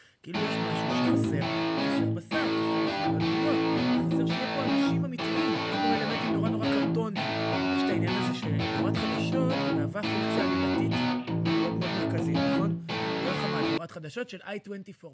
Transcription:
0.35 overdriven electric guitar A2 E3 A3
0.89 overdriven electric guitar B2 F#3 B3
1.06 overdriven electric guitar A2 E3
1.24 overdriven electric guitar A2 E3
1.41 overdriven electric guitar A2 E3 A3
1.78 overdriven electric guitar C#3 G#3 C#4
1.94 overdriven electric guitar A2 E3
2.31 overdriven electric guitar A2 E3 A3
2.87 overdriven electric guitar G3 D4 G4
3.04 overdriven electric guitar A2 E3
3.20 overdriven electric guitar A2 E3 A3
3.76 overdriven electric guitar B2 F#3 B3
3.94 overdriven electric guitar A2 E3
4.11 overdriven electric guitar A2 E3
4.29 overdriven electric guitar A2 E3 A3
4.67 overdriven electric guitar C#3 G#3 C#4
4.83 overdriven electric guitar A2 E3
5.19 overdriven electric guitar A2 E3 A3
5.36 overdriven electric guitar A3 E4 A4
5.55 overdriven electric guitar A2 E3 A3
5.73 overdriven electric guitar G3 D4 G4
5.93 overdriven electric guitar D3 A3 D4
6.09 overdriven electric guitar A2 E3 A3
6.27 overdriven electric guitar A2 E3
6.46 overdriven electric guitar A2 E3
6.63 overdriven electric guitar C#3 G#3 C#4
6.83 overdriven electric guitar A2 E3
7.16 overdriven electric guitar A2 E3 A3
7.52 overdriven electric guitar F#3 C#4 F#4
7.89 overdriven electric guitar A2 E3
8.07 overdriven electric guitar B2 F#3 B3
8.24 muted overdriven electric guitar stroke
8.43 overdriven electric guitar A2 E3
8.59 overdriven electric guitar A2 E3 A3
8.77 overdriven electric guitar A2 E3
8.95 overdriven electric guitar A2 E3 A3
9.14 overdriven electric guitar A2 E3
9.32 overdriven electric guitar A2 E3
9.50 overdriven electric guitar C#3 G#3 C#4
9.68 overdriven electric guitar A2 E3
10.03 overdriven electric guitar A2 E3 A3
10.38 overdriven electric guitar F#3 C#4 F#4
10.74 overdriven electric guitar A2 E3
10.91 overdriven electric guitar B2 F#3 B3
11.11 muted overdriven electric guitar stroke
11.28 overdriven electric guitar A2 E3
11.45 overdriven electric guitar A2 E3 A3
11.64 overdriven electric guitar A2 E3
11.81 overdriven electric guitar A2 E3 A3
11.99 overdriven electric guitar A2 E3
12.18 overdriven electric guitar A2 E3
12.34 overdriven electric guitar C#3 G#3 C#4
12.54 overdriven electric guitar A2 E3
12.89 overdriven electric guitar A2 E3 A3
13.26 overdriven electric guitar D3 A3 D4
13.62 overdriven electric guitar A2 E3 A3

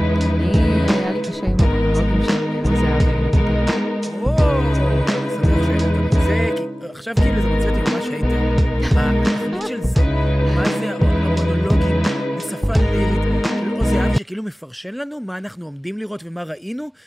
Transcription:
Already playing: fingered electric bass E2, string section C#3 G#3 D#4 E4 B4
0.21 closed hi-hat
0.54 fingered electric bass E2, string section C#3 G#3 D#4 E4 B4, kick, closed hi-hat, shaker
0.88 snare, clap, closed hi-hat
1.24 closed hi-hat, shaker
1.47 fingered electric bass G1
1.58 fingered electric bass G#1, string section G#2 G#3 B3 D#4 A#4, kick, closed hi-hat
1.95 shaker
2.29 snare, clap, closed hi-hat
2.63 fingered electric bass B1, string section G#2 G#3 B3 D#4 A#4, shaker
3.00 kick, closed hi-hat
3.32 fingered electric bass B1, string section G#2 G#3 B3 D#4 A#4, kick, closed hi-hat, shaker
3.67 snare, clap, closed hi-hat
4.03 closed hi-hat, shaker
4.26 fingered electric bass B1
4.37 fingered electric bass C#2, string section C#3 G#3 D#4 E4 B4, kick, closed hi-hat
4.74 shaker
5.08 snare, clap, closed hi-hat
5.41 fingered electric bass E2, string section C#3 G#3 D#4 E4 B4, kick, shaker
5.79 closed hi-hat
6.12 fingered electric bass E2, string section C#3 G#3 D#4 E4 B4, kick, closed hi-hat, shaker
7.16 fingered electric bass G#1, string section G#2 G#3 B3 D#4 A#4, kick, closed hi-hat
7.87 snare, clap, closed hi-hat
8.21 fingered electric bass B1, string section G#2 G#3 B3 D#4 A#4
8.58 kick, closed hi-hat
8.90 fingered electric bass B1, string section G#2 G#3 B3 D#4 A#4, kick, closed hi-hat
9.25 snare, clap, closed hi-hat
9.61 closed hi-hat
9.84 fingered electric bass B1
9.95 fingered electric bass C#2, string section C#3 G#3 D#4 E4 B4, kick, closed hi-hat
10.66 snare, clap, closed hi-hat
10.98 fingered electric bass E2, string section C#3 G#3 D#4 E4 B4, kick
11.37 closed hi-hat
11.70 fingered electric bass E2, string section C#3 G#3 D#4 E4 B4, kick, closed hi-hat
12.04 snare, clap, closed hi-hat
12.40 closed hi-hat
12.63 fingered electric bass G1
12.74 fingered electric bass G#1, string section G#2 G#3 B3 D#4 A#4, kick, closed hi-hat
13.45 snare, clap, closed hi-hat
13.79 fingered electric bass B1, string section G#2 G#3 B3 D#4 A#4

